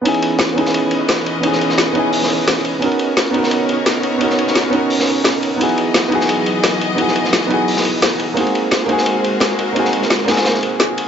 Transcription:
<<
  \new Staff \with { instrumentName = "String section" } { \time 4/4 \key cis \dorian \tempo 4 = 173 <e cis' b' dis''>1~ | <e cis' b' dis''>1 | <b dis' ais' cis''>1~ | <b dis' ais' cis''>1 |
<e fis gis' dis''>1~ | <e fis gis' dis''>1 | <gis fis' ais' bis'>1~ | <gis fis' ais' bis'>1 | }
  \new Staff \with { instrumentName = "Grand piano" } { \time 4/4 \key cis \dorian <b cis' dis' e' gis'>4. <b cis' dis' e' gis'>2~ <b cis' dis' e' gis'>8 | <b cis' dis' e' gis'>4. <b cis' dis' e' gis'>2~ <b cis' dis' e' gis'>8 | <b cis' dis' fis' ais'>4. <b cis' dis' fis' ais'>2~ <b cis' dis' fis' ais'>8 | <b cis' dis' fis' ais'>4. <b cis' dis' fis' ais'>2~ <b cis' dis' fis' ais'>8 |
<b dis' e' fis' gis'>4. <b dis' e' fis' gis'>2~ <b dis' e' fis' gis'>8 | <b dis' e' fis' gis'>4. <b dis' e' fis' gis'>2~ <b dis' e' fis' gis'>8 | <ais bis dis' fis' gis'>4. <ais bis dis' fis' gis'>2~ <ais bis dis' fis' gis'>8 | <ais bis dis' fis' gis'>4. <ais bis dis' fis' gis'>2~ <ais bis dis' fis' gis'>8 | }
  \new DrumStaff \with { instrumentName = "Drums" } \drummode { \time 4/4 cymr16 cymr16 cymr8 <cymr sn>8 cymr16 sn16 cymr8 cymr8 <cymr sn>8 cymr8 | cymr16 sn16 cymr16 sn16 <cymr sn>8 cymr8 hho16 sn16 cymr8 <cymr sn>8 cymr8 | cymr16 cymr16 cymr8 <cymr sn>8 cymr16 sn16 cymr8 cymr8 <cymr sn>8 cymr8 | cymr16 sn16 cymr16 sn16 <cymr sn>8 cymr8 hho16 sn16 cymr8 <cymr sn>8 cymr8 |
cymr16 cymr16 cymr8 <cymr sn>8 cymr16 sn16 cymr8 cymr8 <cymr sn>8 cymr8 | cymr16 sn16 cymr16 sn16 <cymr sn>8 cymr8 hho16 sn16 cymr8 <cymr sn>8 cymr8 | cymr16 cymr16 cymr8 <cymr sn>8 cymr16 sn16 cymr8 cymr8 <cymr sn>8 cymr8 | cymr16 sn16 cymr16 sn16 <cymr sn>8 <cymr sn>16 <cymr sn>16 <cymr sn>16 sn16 cymr8 sn8 cymr8 | }
>>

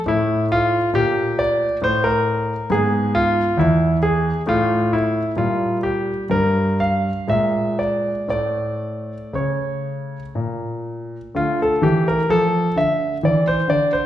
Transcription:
<<
  \new Staff \with { instrumentName = "Grand piano" } { \time 3/4 \key d \minor \tempo 4 = 65 e'8 f'8 g'8 d''8 c''16 bes'8. | gis'8 f'8 e'8 gis'8 f'8 e'8 | f'8 g'8 bes'8 f''8 e''8 d''8 | d''4 cis''4 r4 |
f'16 a'16 g'16 bes'16 a'8 e''8 d''16 c''16 d''16 c''16 | }
  \new Staff \with { instrumentName = "Grand piano" } { \clef bass \time 3/4 \key d \minor << { a2. | b2 a4 | g2 aes4 | a2. |
a2. | } \\ { a,4 bes,4 a,4 | gis,4 e,4 a,4 | bes,4 g,4 bes,4 | a,4 cis4 bes,4 |
d8 e8 f8 d8 e8 d8 | } >> }
>>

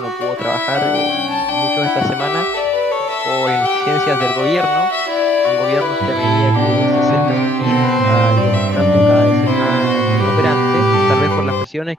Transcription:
<<
  \new Staff \with { instrumentName = "Violin" } { \time 4/4 \key g \major \tempo 4 = 82 r16 d''16 e''8 fis''16 g''8 a''16 g''8 fis''8 e''8 d''8 | cis''16 e''8 fis''16 g''16 fis''8 e''16 d''16 fis''8 e''16 d''4 | b'8 a'8 g'8 fis'8 g'8 a'16 b'16 c''8 d''16 e''16 | d''4 c''4 b'4 a'8 b'16 c''16 | }
  \new Staff \with { instrumentName = "Violin" } { \time 4/4 \key g \major fis'8 e'8 d'8 cis'8 d'8 e'16 fis'16 g'8 a'16 b'16 | a'4 g'4 fis'4 e'8 fis'16 g'16 | e'4 d'4 c'2 | d'4 e'8 fis'8 g'2 | }
  \new Staff \with { instrumentName = "Cello" } { \clef bass \time 4/4 \key g \major r1 | r1 | r16 g,16 a,8 b,16 c8 d16 c8 b,8 a,8 g,8 | fis,16 a,8 b,16 c16 b,8 a,16 g,16 b,8 a,16 g,4 | }
>>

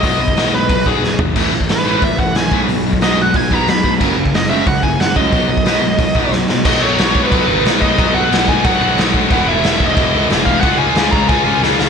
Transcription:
<<
  \new Staff \with { instrumentName = "Lead electric guitar" } { \time 4/4 \key b \major \tempo 4 = 181 dis''4. b'4 gis'4 r8 | r4 b'4 e''8 fis''8 gis''8. r16 | r4 dis''8 fis''8 gis''8 ais''8 b''8. r16 | r4 dis''8 e''8 fis''8 gis''8 fis''8 dis''8~ |
dis''2. r4 | dis''8 cis''4~ cis''16 b'4~ b'16 r8 dis''8~ | dis''8 fis''4 gis''8 fis''4 r4 | fis''8 e''4~ e''16 dis''4~ dis''16 r8 eis''8 |
fis''8 gis''4 ais''8 gis''4 r4 | }
  \new Staff \with { instrumentName = "Distorted electric guitar" } { \clef bass \time 4/4 \key b \major r1 | r1 | r1 | r1 |
r1 | <b, dis fis b dis'>2~ <b, dis fis b dis'>8 <b, dis fis b dis'>8 <b, dis fis b dis'>4 | <b, dis fis b dis'>2~ <b, dis fis b dis'>8 <b, dis fis b dis'>8 <b, dis fis b dis'>4 | <e gis b e'>2~ <e gis b e'>8 <e gis b e'>8 <e gis b e'>4 |
<cis gis cis' eis'>2~ <cis gis cis' eis'>8 <cis gis cis' eis'>8 <cis gis cis' eis'>4 | }
  \new Staff \with { instrumentName = "Distorted electric guitar" } { \clef bass \time 4/4 \key b \major <b, fis b>8 <b, fis>8 <b, fis b>8 <b, fis>8 <b, fis>8 <b, fis b>8 <b, fis>8 <b, fis>8 | <a, e a>8 <a, e>8 <a, e>8 <a, e a>8 <a, e>8 <a, e>8 <a, e>8 <b, fis b>8 | <b, fis>8 <b, fis>8 <b, fis b>8 <b, fis>8 <b, fis>8 <b, fis b>8 <b, fis>8 <b, fis>8 | <fis, cis fis>8 <fis, cis>8 <fis, cis>8 <fis, cis fis>8 <fis, cis>8 <fis, cis>8 <fis, cis>8 <fis, cis fis>8 |
<b, fis b>8 <b, fis>8 <b, fis b>8 <b, fis>8 <b, fis>8 <b, fis b>8 <b, fis>8 <b, fis>8 | <b, fis b>2 <b, fis b>2 | <b, fis b>2 <b, fis b>2 | <e, b, e>2 <e, b, e>2 |
<cis gis cis'>2 <cis gis cis'>2 | }
  \new Staff \with { instrumentName = "Overdriven electric guitar" } { \clef bass \time 4/4 \key b \major r1 | <a, e a>8 <a, e>8 <a, e>8 <a, e a>8 <a, e>8 <a, e>8 <a, e>8 <b, fis b>8 | <b, fis>8 <b, fis>8 <b, fis b>8 <b, fis>8 <b, fis>8 <b, fis b>8 <b, fis>8 <b, fis>8 | <fis, cis fis>8 <fis, cis>8 <fis, cis>8 <fis, cis fis>8 <fis, cis>8 <fis, cis>8 <fis, cis>8 <fis, cis fis>8 |
<b, fis b>8 <b, fis>8 <b, fis b>8 <b, fis>8 <b, fis>8 <b, fis b>8 <b, fis>8 <b, fis>8 | r1 | r1 | r1 |
r1 | }
  \new Staff \with { instrumentName = "Picked electric bass" } { \clef bass \time 4/4 \key b \major b,,8 b,,8 b,,8 b,,8 b,,8 b,,8 b,,8 gis,,8 | a,,8 a,,8 a,,4 e,8 a,,8 ais,,8 b,,8 | b,,8 b,,8 b,,8 b,,8 b,,8 b,,8 b,,8 b,8 | fis,,8 fis,,8 fis,,4 cis,8 fis,,8 fis,,8 cis,8 |
b,,8 b,,8 b,,8 b,,8 b,,8 b,,8 b,,8 b,8 | b,,4 b,,4 b,,8 gis,,8 b,,4 | b,,4 b,,4 b,,8 b,,8 b,,4 | e,,4 e,,4 e,,8 cis,8 e,,4 |
cis,4 cis,4 cis,8 cis,8 cis,4 | }
  \new DrumStaff \with { instrumentName = "Drums" } \drummode { \time 4/4 <hho bd>8. bd16 <hho sn>4 <hho bd>8 bd8 sn8 tomfh8 | <cymc hho bd>8. bd16 <hho sn>4 <hho bd>8 bd8 <hho sn>8 bd8 | hho8. bd16 <hho sn>4 <hho bd>8 bd8 <hho sn>8 bd8 | <cymc bd>8. bd16 <hho sn>4 <hho bd>8 bd8 <hho sn>8 bd8 |
<hho bd>8. bd16 <hho sn>4 <hho bd>8 bd8 sn8 sn8 | <cymc bd>4 <cymc sn>8 bd8 <cymc bd>4 <cymc sn>8 bd8 | <cymc bd>4 <cymc sn>8 bd8 <cymc bd>4 <cymc sn>8 bd8 | <cymc bd>4 <cymc sn>8 bd8 <cymc bd>4 <cymc sn>8 bd8 |
<cymc bd>4 <cymc sn>8 bd8 <cymc bd>4 sn8 sn8 | }
>>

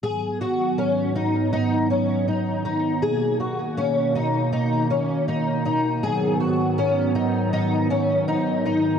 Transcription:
<<
  \new Staff \with { instrumentName = "Twelve-string acoustic guitar" } { \time 4/4 \key gis \minor \tempo 4 = 80 gis'8 fis'8 cis'8 dis'8 dis'8 cis'8 dis'8 dis'8 | gis'8 fis'8 cis'8 dis'8 dis'8 cis'8 dis'8 dis'8 | gis'8 fis'8 cis'8 dis'8 dis'8 cis'8 dis'8 dis'8 | }
  \new Staff \with { instrumentName = "Analog synth pad" } { \clef bass \time 4/4 \key gis \minor <gis, dis fis b>1 | <b, ais>1 | <gis, fis b>1 | }
>>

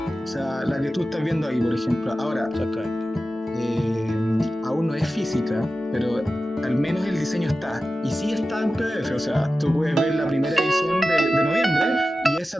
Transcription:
<<
  \new Staff \with { instrumentName = "Clean electric guitar" } { \time 4/4 \key fis \minor \tempo 4 = 97 r1 | r1 | r1 | r1 |
r4 cis''8. e''16 e''8. fis''4 e''16 | }
  \new Staff \with { instrumentName = "Five-string banjo" } { \time 4/4 \key fis \minor r1 | r1 | r1 | r1 |
e'4 fis'4 e'4 e'4 | }
  \new Staff \with { instrumentName = "Steel-string acoustic guitar" } { \time 4/4 \key fis \minor << { <fis a e' a'>8 a8 e'8 a'8 a8 e'8 a4 | e'8 a8 e'8 a'8 a8 e'8 a4 | <fis a d' fis'>8 a8 d'8 fis'8 a8 d'8 a4 | d'8 a8 d'8 fis'8 a8 d'4. |
r1 | } \\ { fis,4 fis4 cis4 fis4 | fis,4 fis4 cis4 fis4 | d4 fis4 a,4 fis4 | d4 fis4 a,4 d8 e8 |
r1 | } >> }
>>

